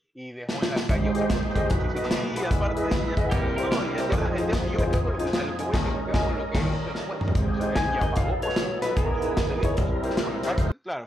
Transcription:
0.49 snare
0.62 snare
0.76 snare
0.89 upright piano G#1 G#2, tonewheel organ G#3 D#4 G4 C5, kick, closed hi-hat
1.15 upright piano G4 G#4 C5 D#5, closed hi-hat
1.30 kick, snare, closed hi-hat
1.55 upright piano G4 G#4 C5 D#5, kick, closed hi-hat
1.62 upright piano G4 G#4 C5 D#5
1.70 upright piano B1 B2, tonewheel organ A3 F#4 B4, kick, closed hi-hat
1.95 upright piano F#4 A4 B4 D#5, closed hi-hat
2.03 snare
2.10 upright piano A5, snare, closed hi-hat
2.36 upright piano F#5 B5, closed hi-hat
2.51 upright piano E2 E3, tonewheel organ G#3 E4, kick, closed hi-hat
2.76 upright piano E4 G#4 B4 D#5, closed hi-hat
2.91 kick, snare, closed hi-hat
3.17 upright piano E4 G#4 B4 D#5, kick, closed hi-hat
3.24 upright piano E4 G#4 B4 F#5
3.31 upright piano C2 C3, tonewheel organ G3 C4 A#4, clean electric guitar A#3 G4, kick, closed hi-hat
3.56 upright piano E4 G4 A#4 C5, clean electric guitar A#4, closed hi-hat
3.71 clean electric guitar A#3 G4, snare, closed hi-hat
3.97 upright piano E4 G4 A#4 C5, snare, closed hi-hat
4.04 upright piano E4 G4 A#4 C5
4.12 upright piano F1 F2, tonewheel organ F3 C4 D#4 G#4, kick, closed hi-hat
4.38 upright piano D#4 F4 G#4 C5, closed hi-hat
4.53 kick, snare, closed hi-hat
4.78 upright piano D#4 F4 G#4 C5, kick, closed hi-hat
4.85 upright piano D#4 F4 G#4 C5
4.93 kick, closed hi-hat
5.18 upright piano D#4 F4 G#4 C5, closed hi-hat
5.26 snare
5.33 upright piano C5 F5, snare, closed hi-hat
5.59 upright piano D#5 G#5, closed hi-hat
5.74 upright piano D#2 D#3, tonewheel organ G#3 C#4 A#4, kick, snare, crash
6.14 upright piano D#5 G#5, kick, snare
6.54 upright piano D#2 D#3, tonewheel organ G3, kick, snare, crash
6.95 snare
7.21 mid tom
7.28 floor tom
7.35 upright piano G#1 G#2, tonewheel organ C4 D#4 G4 G#4, kick, closed hi-hat
7.61 upright piano D#4 G4 G#4 C5, closed hi-hat
7.76 electric slide guitar G#5, kick, snare, closed hi-hat
8.01 upright piano D#4 G4 G#4 A#4, electric slide guitar D#5, kick, closed hi-hat
8.16 upright piano B1 B2, tonewheel organ F#3 B3 A4, electric slide guitar F5, kick, closed hi-hat
8.41 upright piano D#4 F#4 A4 B4, electric slide guitar C#5, closed hi-hat
8.49 snare
8.56 snare, closed hi-hat
8.82 upright piano D#4 F#4 A4 B4, electric slide guitar B4, snare, closed hi-hat
8.96 upright piano E2 E3, tonewheel organ E3 G#4, electric slide guitar A#4, kick, closed hi-hat
9.22 upright piano D#4 E4 G#4 B4, closed hi-hat
9.37 kick, snare, closed hi-hat
9.62 upright piano D#4 E4 G#4 C#5, kick, closed hi-hat
9.77 upright piano C2 C3, tonewheel organ G3 C4 E4 A#4, kick, closed hi-hat
10.03 upright piano E4 G4 A#4 C5, closed hi-hat
10.10 snare
10.17 snare, closed hi-hat
10.43 upright piano E4 G4 A#4 C5, snare, closed hi-hat
10.58 upright piano F1 F2, tonewheel organ G#3 D#4 F4 C5, kick, closed hi-hat

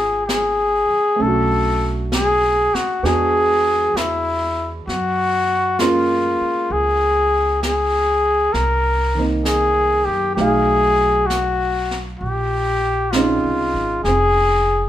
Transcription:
Already playing: upright bass G#1, grand piano G#3 A#3 C4 D#4 F4 G#4 G5, trumpet G#4
0.27 trumpet G#4, brush sweep, snare, hi-hat pedal
0.90 muted upright bass stroke
1.16 upright bass B1, grand piano A3 C#4
1.20 grand piano D4, trumpet A4, brush sweep
1.27 grand piano F#4
2.12 trumpet G#4, brush sweep, snare, hi-hat pedal
2.73 trumpet F#4, muted upright bass stroke, snare
3.03 upright bass E2, grand piano G#3 B3 D4 F#4, trumpet G#4, brush sweep, snare
3.94 upright bass E2, trumpet E4, brush sweep, snare, hi-hat pedal
4.87 upright bass F#2, trumpet F#4, brush sweep, snare
5.79 grand piano G#3 A#3 C#4 F4, trumpet F4, brush sweep, snare, hi-hat pedal
6.41 muted upright bass stroke
6.70 upright bass C#2, trumpet G#4, brush sweep
7.62 trumpet G#4, brush sweep, snare, hi-hat pedal
8.53 upright bass C2, trumpet A#4, brush sweep, snare
9.15 grand piano D#3 A#3 C4
9.19 grand piano D#4
9.45 trumpet G#4, brush sweep, snare, hi-hat pedal
10.05 upright bass F#2, trumpet G4
10.35 upright bass B1, grand piano F#3 A3 D#4, trumpet G#4, brush sweep, snare
10.41 grand piano F5
11.27 trumpet F#4, brush sweep, snare, hi-hat pedal
11.91 snare
12.19 upright bass A#1, trumpet G4, brush sweep
13.12 grand piano G#3 C4 C#4 D#4, trumpet F4, brush sweep, snare, hi-hat pedal
13.43 upright bass C2
13.74 upright bass G#1
14.04 upright bass F1, grand piano C4, trumpet G#4, brush sweep, snare

